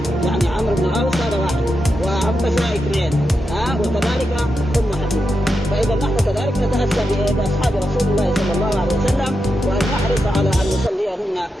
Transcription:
Already playing: D3 F3 A#3 F4 A#4
0.05 D2 A#2, closed hi-hat
0.23 D2 D3, closed hi-hat
0.41 D1 A#2, kick, closed hi-hat
0.59 D1 D3, closed hi-hat
0.77 D2 F3, closed hi-hat
0.95 D2 A#3, closed hi-hat
1.13 D2 F3, snare, closed hi-hat
1.31 D2 D3, closed hi-hat
1.49 C2 A#2, closed hi-hat
1.67 D2 D3, closed hi-hat
1.85 D2 A#2, kick, closed hi-hat
2.03 D2 D3, closed hi-hat
2.21 D2 F3, closed hi-hat
2.39 D2 A#3, closed hi-hat
2.58 D2 F3, snare, closed hi-hat
2.76 D2 D3, closed hi-hat
2.94 D2 A#2, closed hi-hat
3.12 D2 D3, closed hi-hat
3.30 D1 A#2, kick, closed hi-hat
3.48 D1 D3, closed hi-hat
3.66 D2 F3, closed hi-hat
3.84 D2 A#3, closed hi-hat
4.02 D2 F3, snare, closed hi-hat
4.20 D2 D3, closed hi-hat
4.38 C2 A#2, closed hi-hat
4.56 D2 D3, closed hi-hat
4.74 G1 B2 G3 B3 G4 B4, kick, closed hi-hat
4.92 G1 D3, closed hi-hat
5.11 G1 G3, closed hi-hat
5.29 G1 B3, closed hi-hat
5.47 G1 G3, snare, closed hi-hat
5.65 G1 D3, closed hi-hat
5.83 G1 B2, closed hi-hat
6.01 G1 D3, closed hi-hat
6.19 G2 B2, kick, closed hi-hat
6.37 G2 D3, closed hi-hat
6.55 G1 G3, closed hi-hat
6.73 G1 B3, closed hi-hat
6.91 G1 G3, snare, closed hi-hat
7.09 G1 D3, closed hi-hat
7.27 F1 B2, closed hi-hat
7.45 G1 D3, closed hi-hat
7.64 G1 B2, kick, closed hi-hat
7.82 G1 D3, closed hi-hat
8.00 G1 G3, closed hi-hat
8.18 G1 B3, closed hi-hat
8.36 G1 G3, snare, closed hi-hat
8.54 G1 D3, closed hi-hat
8.72 G1 B2, closed hi-hat
8.90 G1 D3, closed hi-hat, mid tom
9.08 G2 B2, kick, closed hi-hat
9.26 G2 D3, closed hi-hat
9.44 G1 G3, closed hi-hat, high tom
9.62 G1 B3, closed hi-hat
9.80 G1 G3, snare, closed hi-hat, mid tom
9.98 G1 D3, closed hi-hat, mid tom
10.16 G1 B2, closed hi-hat, mid tom
10.35 G2 D3, closed hi-hat, mid tom
10.53 C2 A#2 C3 G3 A#3 D#4 A#4, kick, closed hi-hat, crash, cabasa
10.71 C2 C3, closed hi-hat, cabasa

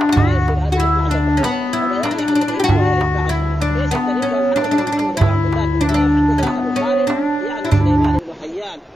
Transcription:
Already playing: D4
0.01 darbuka tek
0.09 F#4, darbuka ka
0.16 D2 F#4, darbuka dum
0.48 darbuka tek
0.72 F#4
0.77 E4
0.95 darbuka ka
1.09 D4
1.37 C#4
1.42 B3, darbuka tek
1.73 E4
2.03 D4, darbuka tek
2.11 D4 E4
2.18 D4
2.28 D4
2.35 D4
2.41 D4
2.48 D4
2.54 E4
2.59 G4
2.64 F#4
2.68 D2 F#4, darbuka dum
3.01 darbuka tek
3.29 E4
3.48 darbuka ka
3.56 D4 E4
3.62 D4
3.91 B3, darbuka tek
4.22 C#4
4.54 D4, darbuka tek
4.64 D4
4.71 D4
4.78 D4
4.87 D4
4.92 D4
4.99 D4
5.06 darbuka ka
5.17 D2 E4
5.21 darbuka dum
5.53 darbuka tek
5.81 D4
5.89 E4
5.94 D4
6.00 darbuka ka
6.38 C#4
6.43 B3
6.47 B3, darbuka tek
6.76 C#4
7.07 D4, darbuka tek
7.57 darbuka ka
7.65 E4
7.71 D2 D4, darbuka dum
7.81 E4
7.90 D4
7.98 E4
8.04 D4, darbuka tek

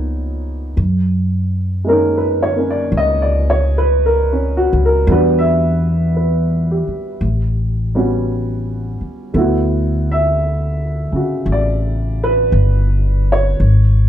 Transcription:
Already playing: C#2 F3 A#3 B3 D#4 F4 G#4 C#5
0.77 F#2
1.84 G#3 A#3
1.88 C#4 D#4 A#4
2.17 B4
2.43 C#5
2.56 A#3 C#4
2.70 D5
2.92 C#2
2.97 D#5
3.22 D5
3.50 C#5
3.78 B4
4.06 A#4
4.33 C#4
4.57 F#4
4.73 C#2
4.85 A#4
5.07 E2 G3 B3 D4
5.11 F#4 B4
5.39 E5
6.16 B4
6.71 G4
6.88 muted upright bass stroke
7.21 A1
7.95 G3 B3 C#4 F#4
9.01 muted upright bass stroke
9.34 D2 A3 B3 E4
9.38 F#4
10.12 E5
11.12 C#3 F#4, muted upright bass stroke
11.46 A1
11.52 D5
12.24 B4
12.52 G1
13.32 C#5
13.60 G#1

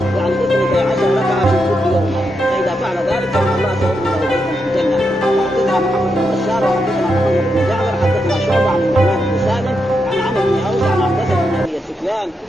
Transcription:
Already playing: C2 G2 C3
0.04 C5
0.27 C5
0.49 C3 C5, tabla te
0.73 A4, tabla ke
0.97 G4, tabla te
1.06 C3
1.20 F#4, tabla na
1.43 G2 E4 C5, tabla na, tabla ge
1.91 tabla tin, tabla ge
2.02 C3
2.15 tabla na
2.27 tabla ke
2.39 C5, tabla na
2.57 C3
2.62 C5
2.86 C5, tabla te
2.99 tabla te
3.10 C2 B4, tabla ke
3.23 tabla te
3.33 A4, tabla na, tabla ge
3.40 G4
3.46 A4
3.57 B4
3.72 G2
3.81 A4, tabla tin, tabla ge
4.05 A4, tabla na
4.17 tabla ke
4.22 C5
4.28 C3 B4, tabla na
4.52 C5
4.75 C5, tabla te
4.86 C3, tabla te
4.98 A4, tabla ke
5.11 tabla te
5.21 G4, tabla na
5.42 C2 C5
5.47 tabla na
5.68 F#4, tabla tin
5.93 G2, tabla na
6.16 E4, tabla na
6.38 C5
6.52 C3
6.62 F#4, tabla na
6.87 E4
7.08 C3 C5, tabla na, tabla ge
7.32 C5
7.55 A4, tabla tin, tabla ge
7.65 C2
7.79 C5, tabla na
8.02 B4, tabla na, tabla ge
8.21 G2
8.26 D5, tabla te
8.50 C5, tabla na, tabla ge
8.72 C5, tabla ge
8.78 C3
8.96 B4, tabla na, tabla ge
9.19 C5
9.34 C3
9.42 tabla tin, tabla ge
9.66 C5, tabla na
9.78 tabla ke
9.89 C2, tabla na
10.11 A4
10.35 G4, tabla na
10.45 G2
10.81 G4, tabla na, tabla ge
10.94 F#4
11.00 C3
11.28 E4, tabla tin, tabla ge
11.51 C5, tabla na
11.56 C3
11.62 tabla ke

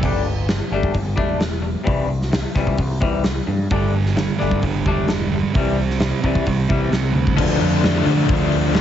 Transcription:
0.03 G1 G3 A3 D4, kick, crash
0.25 G3 A3
0.48 G3 A3, snare, open hi-hat
0.71 G1 G3 A3 D4
0.83 G1, kick
0.94 G1 G3 A3, kick, open hi-hat
1.16 E1 G3 A3 D4, kick
1.40 G3 A3, snare, open hi-hat
1.62 G3 A3
1.84 C2 C3 E3 G3, kick, open hi-hat
2.09 C3 E3
2.22 snare
2.32 C3 E3, snare, open hi-hat
2.55 C2 C3 E3 G3, kick, snare
2.67 C2, kick
2.77 C2 C3 E3, kick, open hi-hat
3.00 C2 C3 E3 G3, kick
3.24 C3 E3, snare, open hi-hat
3.47 G2 C3 E3
3.70 G1 G2 D3 G3 A3 D4, kick, open hi-hat
3.94 G3 A3
4.06 snare
4.16 G2 D3 G3 A3, snare, open hi-hat
4.38 G1 G2 D3 G3 A3 D4, snare
4.51 G1, kick
4.61 G1 G2 D3 G3 A3, kick, open hi-hat
4.86 E1 G3 A3 D4, kick
5.07 G2 D3 G3 A3, snare, open hi-hat
5.29 G2 D3 G3
5.33 G3 A3
5.53 C2 C3 E3 G3 C4, kick, open hi-hat
5.79 C3 E3
5.90 snare
5.99 C3 E3 G3 C4, snare, open hi-hat
6.22 C2 C3 E3 G3 C4, kick
6.35 C2, kick
6.46 C2 C3 E3 G3 C4, kick, open hi-hat
6.68 C2 C3 E3 G3, kick
6.91 C2 C3 E3 G3 C4, snare, open hi-hat
7.13 D2 C3 E3 G3 C4, high tom
7.27 kick
7.35 D3 F3 A3, kick, crash
7.39 D2 D4
7.58 F2 F3 A3 D4, open hi-hat
7.81 D3 F3 A3 D4, snare, open hi-hat
8.04 D3 F3 A3 D4, open hi-hat
8.26 D2 D3 F3 A3 D4, kick, open hi-hat
8.52 open hi-hat
8.73 D3 F3 A3 D4, snare, open hi-hat

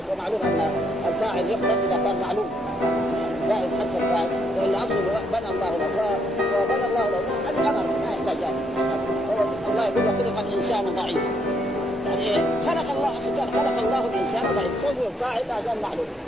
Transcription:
0.42 G1 G2 B3 G4 D5
0.73 B3 G4 E5
1.03 B3 G4 E5
1.32 B3 G4 D5
1.61 B3 G4 D5
1.91 B3 G4 D5
2.36 F#5 D6
2.51 D5 B5
2.67 B4 G5
2.80 E2 E3 B3 G4 E5
3.10 B3 G4 E5
3.40 B3 G4 E5
3.70 B3 G4 E5
3.99 B3 G4 E5
4.29 B3 G4 E5
4.59 B3 G4 E5
4.89 D#2 D#3 A#3 G4 D#5
5.49 A#3 G4 D#5
5.78 A#3 G4 D#5
6.08 A#3 G4 D5
6.37 A#3 G4 D#5
6.68 A#3 G4 D#5
6.97 A#3 G4 D#5
7.27 A#3 G4 C5
7.56 E2 E3 C4 G4 E5
7.86 C4 G4 E5
8.17 C4 G4 E5
8.46 C4 G4 E5
8.76 C4 G4 E5
9.06 C4 G4 E5
9.36 C4 G4 E5 C6
9.66 C4 G4 E5
9.95 G1 G2 B3 G4 D5
10.25 B3 G4 D5
10.55 B3 G4 D5
10.84 B3 G4 B4
11.14 B3 G4 A4
11.44 B3 G4 D5
11.74 B3 G4 A4
12.04 B3 G4 D5
12.34 E2 E3 B3 G4 E5
12.63 B3 G4 A4
12.93 B3 G4 E5
13.22 B3 G4 E5
13.53 B3 G4 E5
13.83 B3 G4 E5
14.12 B3 G4 G5
14.42 D#2 D#3 A#3 F4 D#5
14.49 G4

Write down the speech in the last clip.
ومعلوم أن الفاعل يحدث إذا كان معلوم. زائد حذف الفاعل وإلا اصله بنى الله له وبنى الله له يعني أمر ما يحتاج الله يقول وخلق الإنسان ضعيفا. يعني إيه؟ خلق الله السكان خلق الله الإنسان ضعيف. هو الفاعل عشان معلوم.